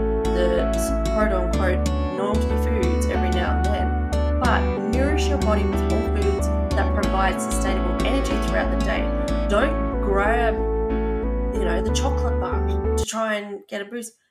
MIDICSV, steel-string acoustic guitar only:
0, 0, Header, 1, 2, 480
1, 0, Start_track
1, 0, Tempo, 646552
1, 1379, Time_signature, 4, 2, 24, 8
1, 9677, End_track
2, 0, Start_track
2, 0, Title_t, "Steel-string acoustic guitar"
2, 0, Program_c, 0, 25
2, 184, Note_on_c, 0, 66, 78
2, 410, Note_off_c, 0, 66, 0
2, 545, Note_on_c, 0, 64, 72
2, 656, Note_off_c, 0, 64, 0
2, 783, Note_on_c, 0, 66, 74
2, 895, Note_off_c, 0, 66, 0
2, 1138, Note_on_c, 0, 62, 75
2, 1252, Note_off_c, 0, 62, 0
2, 1379, Note_on_c, 0, 62, 93
2, 1607, Note_off_c, 0, 62, 0
2, 1740, Note_on_c, 0, 64, 67
2, 1853, Note_off_c, 0, 64, 0
2, 2102, Note_on_c, 0, 66, 81
2, 2328, Note_off_c, 0, 66, 0
2, 2467, Note_on_c, 0, 64, 69
2, 2577, Note_off_c, 0, 64, 0
2, 2705, Note_on_c, 0, 66, 70
2, 2815, Note_off_c, 0, 66, 0
2, 3065, Note_on_c, 0, 62, 78
2, 3175, Note_off_c, 0, 62, 0
2, 3302, Note_on_c, 0, 62, 91
2, 3528, Note_off_c, 0, 62, 0
2, 3661, Note_on_c, 0, 64, 70
2, 3773, Note_off_c, 0, 64, 0
2, 4020, Note_on_c, 0, 66, 79
2, 4246, Note_off_c, 0, 66, 0
2, 4380, Note_on_c, 0, 64, 75
2, 4492, Note_off_c, 0, 64, 0
2, 4617, Note_on_c, 0, 66, 76
2, 4731, Note_off_c, 0, 66, 0
2, 4980, Note_on_c, 0, 62, 73
2, 5092, Note_off_c, 0, 62, 0
2, 5221, Note_on_c, 0, 61, 101
2, 5447, Note_off_c, 0, 61, 0
2, 5578, Note_on_c, 0, 64, 69
2, 5691, Note_off_c, 0, 64, 0
2, 5936, Note_on_c, 0, 66, 78
2, 6165, Note_off_c, 0, 66, 0
2, 6293, Note_on_c, 0, 64, 72
2, 6409, Note_off_c, 0, 64, 0
2, 6536, Note_on_c, 0, 61, 78
2, 6650, Note_off_c, 0, 61, 0
2, 6889, Note_on_c, 0, 61, 74
2, 7006, Note_off_c, 0, 61, 0
2, 9677, End_track
0, 0, End_of_file